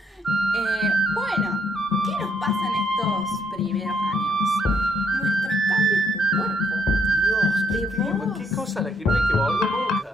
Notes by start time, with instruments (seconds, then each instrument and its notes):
0.25 piccolo F6, taiko high
0.42 taiko high
0.65 piccolo G6
0.69 taiko high
0.78 piccolo G6
0.83 taiko high
0.97 taiko high
1.06 piccolo F6, taiko high
1.24 taiko high
1.37 taiko high
1.51 taiko high
1.64 taiko high
1.75 piccolo D6, taiko high
1.91 piccolo D6, taiko high
2.06 taiko high
2.13 piccolo D6
2.18 piccolo C6, taiko high
2.34 taiko high
2.47 taiko high
2.62 taiko high
2.75 taiko high
2.89 taiko high
3.03 taiko high
3.17 taiko high
3.31 taiko high
3.45 taiko high
3.59 taiko high
3.72 taiko high
3.85 piccolo C6, taiko high
4.00 taiko high
4.13 piccolo D6, taiko high
4.27 taiko high
4.41 taiko high
4.55 taiko high
4.60 piccolo G6
4.65 piccolo F6, taiko, taiko high
4.82 taiko high
4.95 taiko high
5.08 piccolo G6, taiko high
5.22 piccolo G6, taiko high
5.37 taiko high
5.49 piccolo A6, taiko high
5.64 taiko high
5.78 taiko high
5.92 taiko high
6.07 taiko high
6.19 piccolo G6, taiko high
6.32 piccolo F6, taiko high
6.47 taiko high
6.60 piccolo G6, taiko high
6.74 taiko high
6.87 taiko, taiko high
7.03 taiko high
7.29 taiko high
7.43 taiko high
7.57 taiko high
7.70 taiko, taiko high
7.85 taiko high
7.98 taiko high
8.11 taiko high
8.25 taiko high
8.38 taiko high
8.52 taiko high
8.66 taiko high
8.79 taiko high
8.93 taiko high
9.06 piccolo F6, taiko, taiko low-mid, taiko high
9.34 taiko low-mid, taiko high
9.48 piccolo D6, taiko high
9.62 piccolo C6, taiko rim, taiko high
9.90 piccolo D6, taiko rim, taiko high